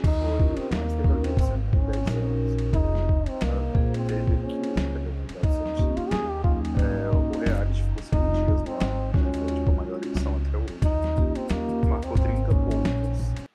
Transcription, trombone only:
X:1
M:4/4
L:1/16
Q:"Swing 16ths" 1/4=89
K:Ebdor
V:1 name="Trombone"
E3 C B,3 C C2 D4 z2 | E3 C B,3 C C2 D4 z2 | E3 F A =G F2 E6 z2 | E3 C3 D6 z4 |
E3 C B,3 C C2 D4 z2 |]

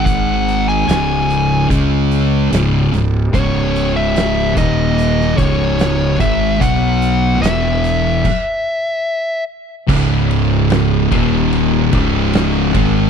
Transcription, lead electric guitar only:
X:1
M:4/4
L:1/16
Q:1/4=73
K:C#dor
V:1 name="Lead electric guitar"
f3 g g4 z8 | c3 e3 d4 c4 e2 | f4 e8- e2 z2 | z16 |]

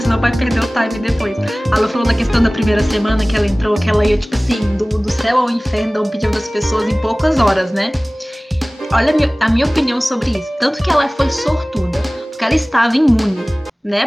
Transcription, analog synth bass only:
X:1
M:4/4
L:1/16
Q:"Swing 16ths" 1/4=105
K:Bb
V:1 name="Analog synth bass" clef=bass
_A,,,2 z A,,, z2 A,,, A,,, _A,, A,, z B,,, z2 C,, _G,,, | F,,, z2 F,,, A,,, A,,,2 z A,,, z F,, z F,,, z _C,, z | z16 | z16 |
z16 | z16 |]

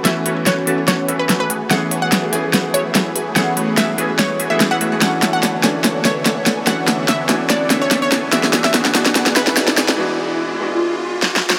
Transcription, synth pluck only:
X:1
M:4/4
L:1/16
Q:"Swing 16ths" 1/4=145
K:Bdor
V:1 name="Synth pluck"
e3 z c3 z c2 z B2 B2 z | f2 z f2 z4 z c2 z4 | f3 z e3 z c2 z e2 f2 z | f2 z f2 z4 z c2 z4 |
f3 z e3 z d2 z c2 c2 z | e2 z e2 z4 z B2 z4 | z16 |]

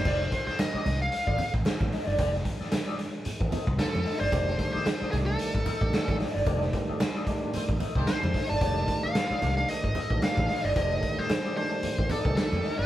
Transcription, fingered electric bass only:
X:1
M:4/4
L:1/16
Q:"Swing 16ths" 1/4=112
K:Fmix
V:1 name="Fingered electric bass" clef=bass
F,,,2 z4 C,,2 z _A,,, z =A,,, z A,,, z G,,, | F,,,2 z6 z A,,, z C,, z F,, z G,,, | F,,,2 z4 C,,2 z _A,,, z =A,,, z A,,, z G,,, | F,,,2 z6 z A,,, z C,, z F,, z G,,, |
F,,,2 z4 C,,2 z _A,,, z =A,,, z A,,, z G,,, | F,,,2 z6 z A,,, z C,, z F,, z G,,, |]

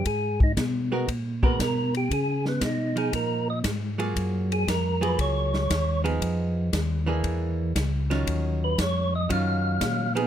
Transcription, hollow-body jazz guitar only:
X:1
M:4/4
L:1/8
Q:"Swing" 1/4=117
K:Ebm
V:1 name="Hollow-body jazz guitar"
z3 [A,CGB] z [A,CGB] z2 | z3 [F,E]3 z [G,B,FA]- | [G,B,FA]2 z [G,B,FA]3 z [F,CEA]- | [F,CEA]2 z [_F,B,=DA]3 z [E,G,_D=F]- |
[E,G,DF]2 z2 [E,G,DF]3 [F,CEA] |]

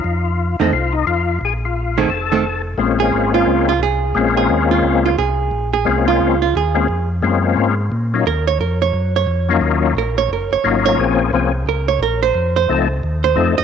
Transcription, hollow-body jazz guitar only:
X:1
M:4/4
L:1/8
Q:"Swing" 1/4=176
K:Bbm
V:1 name="Hollow-body jazz guitar"
z3 [E,=A,C] z4 | z3 [E,=A,C] z [E,A,C] z2 | z A2 F2 F A2- | A A2 F2 F A2- |
A A2 F2 F A2- | A z6 z | B d B d2 d2 z | z2 B d B d2 d- |
d z3 B d B c- | c c2 z2 c2 e |]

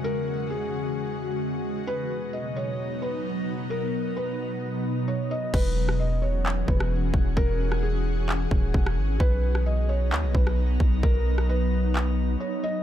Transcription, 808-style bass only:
X:1
M:4/4
L:1/16
Q:1/4=131
K:Elyd
V:1 name="808-style bass" clef=bass
z16 | z16 | z16 | E,,,8- E,,,2 E,,,4 E,,,2 |
E,,,8- E,,,2 D,,,2 E,,,2 G,,,2 | B,,,8 D,, B,,, B,,,4 B,,,2 | B,,,12 z4 |]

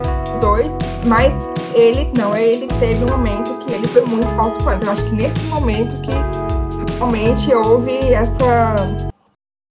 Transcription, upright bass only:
X:1
M:4/4
L:1/8
Q:"Swing 16ths" 1/4=79
K:F#m
V:1 name="Upright bass" clef=bass
F,,,3 C,, z3 A,,, | F,,, z2 C,, z A,,,2 F,,,- | F,,,3 C,, A,,, F,,, F,,,2 |]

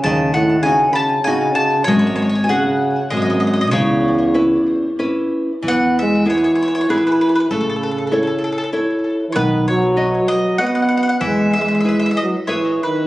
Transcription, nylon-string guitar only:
X:1
M:3/4
L:1/8
Q:"Swing" 1/4=97
K:C#m
V:1 name="Nylon-string guitar"
D,2 [CDF]2 [CDF]2 | G,2 [CFG]2 G,2 | C,2 [CEB]2 [CEB]2 | [K:E] E,2 [B,EG]2 [B,EG]2 |
A,2 [EAc]2 [EAc]2 | B,2 [FBd]2 [FBd]2 | E,2 [EGB]2 [GBe]2 |]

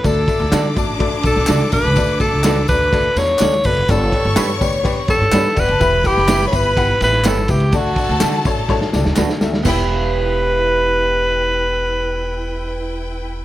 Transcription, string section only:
X:1
M:4/4
L:1/8
Q:1/4=125
K:Edor
V:1 name="String section"
[Dd']8- | [Dd']6- [Dd'] z | [cc']6 (3[Cc]/2 [Dd]/2 [Ee]/2 (3[Ff]/2 [Gg]/2 [Aa]/2 | [Bb]6- [Bb] z |
[Aa]6- [Aa] z | [EBg]8- | [EBg]8 |]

